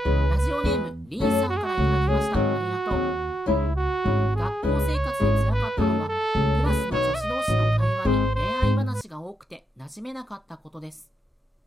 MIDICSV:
0, 0, Header, 1, 4, 480
1, 0, Start_track
1, 0, Key_signature, 4, "minor"
1, 0, Tempo, 571429
1, 48, Time_signature, 2, 2, 24, 8
1, 7568, End_track
2, 0, Start_track
2, 0, Title_t, "Trumpet"
2, 0, Program_c, 0, 56
2, 0, Note_on_c, 0, 71, 81
2, 310, Note_off_c, 0, 71, 0
2, 313, Note_on_c, 0, 71, 81
2, 760, Note_off_c, 0, 71, 0
2, 1020, Note_on_c, 0, 69, 88
2, 1246, Note_off_c, 0, 69, 0
2, 1251, Note_on_c, 0, 66, 97
2, 1319, Note_on_c, 0, 68, 78
2, 1331, Note_off_c, 0, 66, 0
2, 1377, Note_on_c, 0, 66, 95
2, 1390, Note_off_c, 0, 68, 0
2, 1747, Note_on_c, 0, 68, 89
2, 1760, Note_off_c, 0, 66, 0
2, 1967, Note_on_c, 0, 66, 80
2, 1980, Note_off_c, 0, 68, 0
2, 2920, Note_off_c, 0, 66, 0
2, 2924, Note_on_c, 0, 64, 64
2, 3156, Note_off_c, 0, 64, 0
2, 3161, Note_on_c, 0, 66, 87
2, 3622, Note_off_c, 0, 66, 0
2, 3659, Note_on_c, 0, 68, 63
2, 3894, Note_on_c, 0, 71, 71
2, 3907, Note_off_c, 0, 68, 0
2, 4154, Note_on_c, 0, 73, 89
2, 4167, Note_off_c, 0, 71, 0
2, 4625, Note_off_c, 0, 73, 0
2, 4630, Note_on_c, 0, 71, 79
2, 4859, Note_on_c, 0, 69, 70
2, 4871, Note_off_c, 0, 71, 0
2, 5106, Note_off_c, 0, 69, 0
2, 5111, Note_on_c, 0, 69, 97
2, 5593, Note_on_c, 0, 71, 77
2, 5606, Note_off_c, 0, 69, 0
2, 5809, Note_off_c, 0, 71, 0
2, 5814, Note_on_c, 0, 73, 96
2, 6003, Note_on_c, 0, 76, 67
2, 6015, Note_off_c, 0, 73, 0
2, 6054, Note_on_c, 0, 75, 97
2, 6066, Note_off_c, 0, 76, 0
2, 6533, Note_off_c, 0, 75, 0
2, 6541, Note_on_c, 0, 73, 83
2, 6772, Note_on_c, 0, 72, 81
2, 6785, Note_off_c, 0, 73, 0
2, 7008, Note_off_c, 0, 72, 0
2, 7013, Note_on_c, 0, 72, 94
2, 7369, Note_off_c, 0, 72, 0
2, 7503, Note_on_c, 0, 71, 68
2, 7568, Note_off_c, 0, 71, 0
2, 7568, End_track
3, 0, Start_track
3, 0, Title_t, "Nylon-string guitar"
3, 0, Program_c, 1, 24
3, 41, Note_on_c, 1, 49, 63
3, 43, Note_on_c, 1, 52, 68
3, 46, Note_on_c, 1, 56, 80
3, 46, Note_on_c, 1, 59, 65
3, 49, Note_on_c, 1, 68, 71
3, 197, Note_off_c, 1, 49, 0
3, 198, Note_off_c, 1, 52, 0
3, 200, Note_off_c, 1, 56, 0
3, 200, Note_off_c, 1, 59, 0
3, 201, Note_off_c, 1, 68, 0
3, 535, Note_on_c, 1, 52, 57
3, 542, Note_on_c, 1, 59, 63
3, 545, Note_on_c, 1, 56, 60
3, 551, Note_on_c, 1, 68, 58
3, 687, Note_off_c, 1, 52, 0
3, 691, Note_off_c, 1, 59, 0
3, 692, Note_off_c, 1, 56, 0
3, 695, Note_off_c, 1, 68, 0
3, 1010, Note_on_c, 1, 49, 69
3, 1011, Note_on_c, 1, 42, 85
3, 1016, Note_on_c, 1, 54, 77
3, 1017, Note_on_c, 1, 61, 86
3, 1019, Note_on_c, 1, 66, 80
3, 1021, Note_on_c, 1, 57, 82
3, 1163, Note_off_c, 1, 49, 0
3, 1164, Note_off_c, 1, 42, 0
3, 1166, Note_off_c, 1, 54, 0
3, 1166, Note_off_c, 1, 61, 0
3, 1168, Note_off_c, 1, 57, 0
3, 1168, Note_off_c, 1, 66, 0
3, 1495, Note_on_c, 1, 54, 64
3, 1497, Note_on_c, 1, 57, 63
3, 1506, Note_on_c, 1, 61, 61
3, 1509, Note_on_c, 1, 66, 63
3, 1643, Note_off_c, 1, 54, 0
3, 1644, Note_off_c, 1, 57, 0
3, 1649, Note_off_c, 1, 61, 0
3, 1650, Note_off_c, 1, 66, 0
3, 1741, Note_on_c, 1, 54, 54
3, 1748, Note_on_c, 1, 57, 53
3, 1752, Note_on_c, 1, 61, 59
3, 1754, Note_on_c, 1, 66, 59
3, 1878, Note_off_c, 1, 54, 0
3, 1881, Note_off_c, 1, 57, 0
3, 1883, Note_off_c, 1, 61, 0
3, 1884, Note_off_c, 1, 66, 0
3, 1959, Note_on_c, 1, 44, 83
3, 1966, Note_on_c, 1, 51, 81
3, 1967, Note_on_c, 1, 60, 78
3, 1968, Note_on_c, 1, 54, 82
3, 1968, Note_on_c, 1, 68, 88
3, 1973, Note_on_c, 1, 63, 88
3, 2111, Note_off_c, 1, 44, 0
3, 2114, Note_off_c, 1, 51, 0
3, 2115, Note_off_c, 1, 54, 0
3, 2115, Note_off_c, 1, 60, 0
3, 2115, Note_off_c, 1, 68, 0
3, 2118, Note_off_c, 1, 63, 0
3, 2438, Note_on_c, 1, 54, 53
3, 2441, Note_on_c, 1, 60, 67
3, 2447, Note_on_c, 1, 63, 62
3, 2450, Note_on_c, 1, 68, 65
3, 2588, Note_off_c, 1, 54, 0
3, 2589, Note_off_c, 1, 60, 0
3, 2592, Note_off_c, 1, 63, 0
3, 2594, Note_off_c, 1, 68, 0
3, 2906, Note_on_c, 1, 49, 84
3, 2907, Note_on_c, 1, 56, 76
3, 2911, Note_on_c, 1, 61, 82
3, 2917, Note_on_c, 1, 63, 83
3, 2918, Note_on_c, 1, 64, 83
3, 3064, Note_off_c, 1, 49, 0
3, 3064, Note_off_c, 1, 56, 0
3, 3066, Note_off_c, 1, 61, 0
3, 3070, Note_off_c, 1, 63, 0
3, 3070, Note_off_c, 1, 64, 0
3, 3394, Note_on_c, 1, 56, 60
3, 3399, Note_on_c, 1, 61, 54
3, 3407, Note_on_c, 1, 63, 60
3, 3408, Note_on_c, 1, 64, 64
3, 3553, Note_off_c, 1, 56, 0
3, 3555, Note_off_c, 1, 61, 0
3, 3560, Note_off_c, 1, 63, 0
3, 3560, Note_off_c, 1, 64, 0
3, 3885, Note_on_c, 1, 49, 62
3, 3889, Note_on_c, 1, 56, 69
3, 3891, Note_on_c, 1, 64, 81
3, 3894, Note_on_c, 1, 61, 78
3, 3895, Note_on_c, 1, 68, 70
3, 4042, Note_off_c, 1, 49, 0
3, 4044, Note_off_c, 1, 56, 0
3, 4045, Note_off_c, 1, 64, 0
3, 4046, Note_off_c, 1, 61, 0
3, 4047, Note_off_c, 1, 68, 0
3, 4364, Note_on_c, 1, 56, 60
3, 4367, Note_on_c, 1, 64, 59
3, 4368, Note_on_c, 1, 61, 50
3, 4374, Note_on_c, 1, 68, 52
3, 4522, Note_off_c, 1, 56, 0
3, 4524, Note_off_c, 1, 61, 0
3, 4524, Note_off_c, 1, 64, 0
3, 4527, Note_off_c, 1, 68, 0
3, 4846, Note_on_c, 1, 42, 77
3, 4849, Note_on_c, 1, 49, 72
3, 4851, Note_on_c, 1, 54, 73
3, 4851, Note_on_c, 1, 61, 79
3, 4852, Note_on_c, 1, 57, 71
3, 4858, Note_on_c, 1, 68, 69
3, 5002, Note_off_c, 1, 42, 0
3, 5004, Note_off_c, 1, 49, 0
3, 5005, Note_off_c, 1, 54, 0
3, 5005, Note_off_c, 1, 57, 0
3, 5005, Note_off_c, 1, 61, 0
3, 5008, Note_off_c, 1, 68, 0
3, 5328, Note_on_c, 1, 54, 50
3, 5330, Note_on_c, 1, 57, 55
3, 5335, Note_on_c, 1, 61, 58
3, 5338, Note_on_c, 1, 68, 62
3, 5480, Note_off_c, 1, 54, 0
3, 5480, Note_off_c, 1, 57, 0
3, 5483, Note_off_c, 1, 61, 0
3, 5485, Note_off_c, 1, 68, 0
3, 5577, Note_on_c, 1, 54, 52
3, 5582, Note_on_c, 1, 57, 65
3, 5584, Note_on_c, 1, 61, 52
3, 5589, Note_on_c, 1, 68, 60
3, 5717, Note_off_c, 1, 54, 0
3, 5719, Note_off_c, 1, 57, 0
3, 5721, Note_off_c, 1, 61, 0
3, 5723, Note_off_c, 1, 68, 0
3, 5805, Note_on_c, 1, 47, 72
3, 5807, Note_on_c, 1, 59, 76
3, 5811, Note_on_c, 1, 54, 75
3, 5811, Note_on_c, 1, 63, 81
3, 5814, Note_on_c, 1, 66, 88
3, 5957, Note_off_c, 1, 47, 0
3, 5958, Note_off_c, 1, 59, 0
3, 5960, Note_off_c, 1, 54, 0
3, 5960, Note_off_c, 1, 63, 0
3, 5961, Note_off_c, 1, 66, 0
3, 6282, Note_on_c, 1, 54, 53
3, 6290, Note_on_c, 1, 59, 57
3, 6295, Note_on_c, 1, 63, 62
3, 6298, Note_on_c, 1, 66, 62
3, 6434, Note_off_c, 1, 54, 0
3, 6438, Note_off_c, 1, 59, 0
3, 6440, Note_off_c, 1, 63, 0
3, 6442, Note_off_c, 1, 66, 0
3, 6758, Note_on_c, 1, 44, 75
3, 6759, Note_on_c, 1, 51, 80
3, 6762, Note_on_c, 1, 60, 90
3, 6765, Note_on_c, 1, 56, 75
3, 6765, Note_on_c, 1, 68, 83
3, 6767, Note_on_c, 1, 63, 67
3, 6909, Note_off_c, 1, 44, 0
3, 6910, Note_off_c, 1, 51, 0
3, 6911, Note_off_c, 1, 60, 0
3, 6913, Note_off_c, 1, 56, 0
3, 6913, Note_off_c, 1, 68, 0
3, 6914, Note_off_c, 1, 63, 0
3, 7240, Note_on_c, 1, 56, 49
3, 7245, Note_on_c, 1, 60, 55
3, 7248, Note_on_c, 1, 63, 54
3, 7253, Note_on_c, 1, 68, 54
3, 7391, Note_off_c, 1, 56, 0
3, 7393, Note_off_c, 1, 60, 0
3, 7394, Note_off_c, 1, 63, 0
3, 7397, Note_off_c, 1, 68, 0
3, 7568, End_track
4, 0, Start_track
4, 0, Title_t, "Upright bass"
4, 0, Program_c, 2, 32
4, 45, Note_on_c, 2, 37, 86
4, 364, Note_off_c, 2, 37, 0
4, 535, Note_on_c, 2, 40, 84
4, 849, Note_off_c, 2, 40, 0
4, 1010, Note_on_c, 2, 42, 80
4, 1323, Note_off_c, 2, 42, 0
4, 1493, Note_on_c, 2, 37, 96
4, 1801, Note_off_c, 2, 37, 0
4, 1969, Note_on_c, 2, 44, 77
4, 2276, Note_off_c, 2, 44, 0
4, 2445, Note_on_c, 2, 39, 87
4, 2755, Note_off_c, 2, 39, 0
4, 2923, Note_on_c, 2, 37, 70
4, 3238, Note_off_c, 2, 37, 0
4, 3407, Note_on_c, 2, 32, 91
4, 3724, Note_off_c, 2, 32, 0
4, 3895, Note_on_c, 2, 37, 69
4, 4210, Note_off_c, 2, 37, 0
4, 4380, Note_on_c, 2, 32, 89
4, 4693, Note_off_c, 2, 32, 0
4, 4854, Note_on_c, 2, 42, 73
4, 5165, Note_off_c, 2, 42, 0
4, 5333, Note_on_c, 2, 37, 92
4, 5643, Note_off_c, 2, 37, 0
4, 5808, Note_on_c, 2, 35, 73
4, 6119, Note_off_c, 2, 35, 0
4, 6284, Note_on_c, 2, 33, 91
4, 6594, Note_off_c, 2, 33, 0
4, 6762, Note_on_c, 2, 32, 71
4, 7073, Note_off_c, 2, 32, 0
4, 7242, Note_on_c, 2, 44, 81
4, 7558, Note_off_c, 2, 44, 0
4, 7568, End_track
0, 0, End_of_file